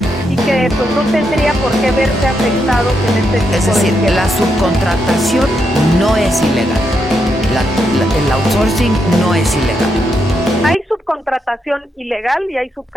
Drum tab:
CC |--------|xxxxxxxx|xxxxxxxx|xxxxxxxx|
HH |o-o-----|--------|--------|--------|
SD |--o-oooo|--o---o-|--o---o-|--o---o-|
BD |o---o---|oo-ooo--|oo-ooo--|oo-ooo--|

CC |xxxxxxxx|xxxxxxxx|xxxxxxxx|xxxxxxxx|
HH |--------|--------|--------|--------|
SD |--o---o-|--o---o-|--o---o-|--o---o-|
BD |oo-ooo--|oo-ooo--|oo-ooo--|oo-ooo--|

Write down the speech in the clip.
y que pues no tendría por qué verse afectados en este tipo de Es decir, la subcontratación no es ilegal. La, el outsourcing no es ilegal. Hay subcontratación ilegal y hay,